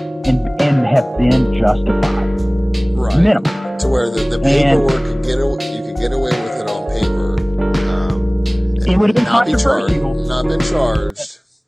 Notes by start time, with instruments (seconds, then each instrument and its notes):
Already playing: tine electric piano D#3 D#4 F4 F#4 C5 C#5 F5
0.24 sub bass F1, tine electric piano F#5, closed hi-hat, shaker
0.45 tine electric piano F5
0.59 tine electric piano G#4 C#5 F#5, snare, clap, closed hi-hat
0.78 tine electric piano C5 F5
0.96 tine electric piano A#4 D#5 G#5, shaker
1.14 sub bass F1, tine electric piano G#4 C#5
1.29 sub bass G1, tine electric piano G3 D4 F4 A4 A#4, closed hi-hat
1.68 shaker
1.86 tine electric piano G3 D4 F4 A4 A#4
2.03 snare, clap, closed hi-hat
2.38 sub bass A#1, shaker
2.74 closed hi-hat
3.10 closed hi-hat, shaker
3.45 tine electric piano D5 A5, snare, clap, closed hi-hat
3.64 tine electric piano C5 F5
3.81 sub bass A#1, tine electric piano A4 D5, shaker
4.02 tine electric piano F4 A#4
4.15 sub bass D#1, tine electric piano D#3 D#4 F4 F#4 C#5, closed hi-hat
4.53 shaker
4.72 tine electric piano D#3 D#4 F4 F#4 C#5
4.89 snare, clap, closed hi-hat
5.24 sub bass F#1, tine electric piano C5, shaker
5.43 tine electric piano C#5
5.59 tine electric piano F5, closed hi-hat
5.95 sub bass F1, tine electric piano F#5, shaker
6.17 tine electric piano F5
6.31 tine electric piano G#4 C#5 F#5, snare, clap, closed hi-hat
6.49 tine electric piano C5 F5
6.67 tine electric piano A#4 D#5 G#5, closed hi-hat, shaker
6.86 sub bass F1, tine electric piano G#4 C#5
7.01 sub bass G1, tine electric piano G3 D4 F4 A4 A#4, kick, closed hi-hat
7.38 kick, shaker
7.58 tine electric piano G3 D4 F4 A4 A#4
7.75 snare, clap, closed hi-hat
8.10 sub bass A#1, kick, shaker
8.46 closed hi-hat
8.82 shaker
9.16 tine electric piano D5 A5, snare, clap, closed hi-hat
9.36 tine electric piano C5 F5
9.53 sub bass A#1, tine electric piano A4 D5, shaker
9.73 tine electric piano F4 A#4
9.87 sub bass D#1, tine electric piano D#3 D#4 F4 F#4 C#5, kick, closed hi-hat
10.25 shaker
10.43 tine electric piano D#3 D#4 F4 F#4 C#5
10.60 snare, clap, closed hi-hat
10.95 sub bass F#1, tine electric piano C5, kick, shaker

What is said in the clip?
and, and have been justified. Right. Minimum. To where the, the And- paperwork could get, you could get away with it on paper. Um, It would have been not be charged, not been charged.